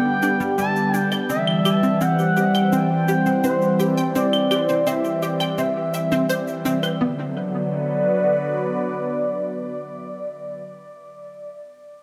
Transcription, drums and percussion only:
0.22 cabasa
0.40 cabasa
0.58 cabasa
0.76 cabasa
0.94 cabasa
1.12 cabasa, claves
1.30 cabasa
1.47 claves
1.65 cabasa, claves
1.83 cabasa
2.01 cabasa
2.19 cabasa
2.37 cabasa
2.55 cabasa, claves
2.73 cabasa
3.08 cabasa
3.26 cabasa
3.44 cabasa
3.62 cabasa
3.80 cabasa
3.98 cabasa
4.15 cabasa
4.33 cabasa, claves
4.51 cabasa, claves
4.69 cabasa
4.87 cabasa
5.05 cabasa
5.22 cabasa
5.40 cabasa, claves
5.58 cabasa
5.94 cabasa
6.12 cabasa
6.30 cabasa
6.48 cabasa
6.65 cabasa
6.83 cabasa, claves

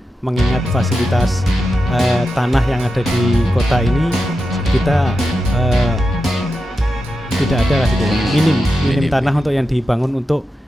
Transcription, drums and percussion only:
0.39 kick, crash
0.66 tambourine
0.92 snare, tambourine, crash
1.20 kick, tambourine
1.46 kick, tambourine, crash
1.73 kick
1.99 snare, tambourine, crash
2.27 tambourine
2.53 kick, crash
2.80 tambourine
3.06 snare, tambourine, crash
3.33 kick, tambourine
3.60 kick, tambourine, crash
3.87 kick
4.12 snare, tambourine, crash
4.39 tambourine
4.66 kick, crash
5.19 snare, tambourine, crash
5.45 kick, tambourine
5.71 kick, tambourine, crash
5.98 kick
6.24 snare, tambourine, crash
6.52 tambourine
6.77 kick, crash
7.04 tambourine
7.31 snare, tambourine, crash
7.58 kick, tambourine
7.85 kick, snare, tambourine
7.99 snare
8.12 tambourine
8.25 snare
8.38 snare, tambourine
8.65 kick, crash, tambourine

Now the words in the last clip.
mengingat fasilitas uh, tanah yang ada di kota ini kita uh, tidak ada lah gitu ya. Hmm, minim, minim, minim tanah minim. untuk yang dibangun untuk